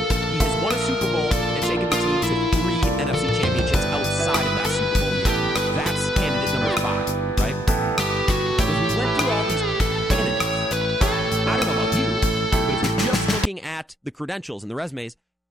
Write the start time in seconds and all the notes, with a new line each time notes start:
Already playing: A#2 A#3 F4 A4 D5 F5
0.10 A#1 A4, kick, closed hi-hat
0.40 A1 A#3 F4 E5 A5, kick, closed hi-hat
0.71 A#1 A#4, cross-stick, closed hi-hat
1.01 A#1 A#2, closed hi-hat
1.31 A#1 A#3 F4 A4 D5, kick, closed hi-hat
1.62 A#1 F4, closed hi-hat
1.76 A#3 F4 A4 D5
1.92 A#1 F4, cross-stick, closed hi-hat
2.22 A#1 E4, closed hi-hat
2.53 A#1, kick, closed hi-hat
2.82 C2 A#3 F4 A4 D5, kick, closed hi-hat
3.13 A#1 A4, high tom
3.28 mid tom
3.43 A#1 C5, mid tom
3.59 floor tom
3.73 G1 G2 B3 E4 G4 B4 D5, kick, closed hi-hat
4.04 G1, closed hi-hat
4.18 B3 E4 G4 E5
4.34 G1 B4, cross-stick, closed hi-hat
4.65 G1 B4, closed hi-hat
4.95 G1, kick, closed hi-hat
5.25 A1 B3 E4 G4 A4, kick, closed hi-hat
5.56 G1 B4, cross-stick, closed hi-hat
5.86 G1 B4, closed hi-hat
6.16 G1 G2 B3 E4 G4 D5, kick, closed hi-hat
6.47 G1, closed hi-hat
6.61 B3 E4 G4 D5
6.77 G1, cross-stick, closed hi-hat
7.07 G1, closed hi-hat
7.37 G1, kick, closed hi-hat
7.67 A1 B3 E4 G4 A4, kick, closed hi-hat
7.98 G1 G4, cross-stick, closed hi-hat
8.28 G1 F#4, kick, closed hi-hat
8.58 A1 A2 A3 E4 G4 C#5, kick, closed hi-hat
8.89 A1, closed hi-hat
9.03 A3 E4 G4 B4
9.19 A1 A4, cross-stick, closed hi-hat
9.50 A1, closed hi-hat
9.68 G4
9.80 A1 A4, kick, closed hi-hat
10.10 B1 A3 E4 G4 C#5, kick, closed hi-hat
10.40 A1, cross-stick, closed hi-hat
10.71 A1 B4, closed hi-hat
11.00 A1 A2 A3 E4 G4 A4 C#5, kick, closed hi-hat
11.32 A1, closed hi-hat
11.46 A3 E4 G4 C#5
11.61 A1, cross-stick, closed hi-hat
11.92 A1, closed hi-hat
12.22 A1, kick, closed hi-hat
12.52 B1 A3 E4 G4 A4, kick, closed hi-hat
12.82 A1, snare
12.98 snare
13.13 A1, snare
13.28 snare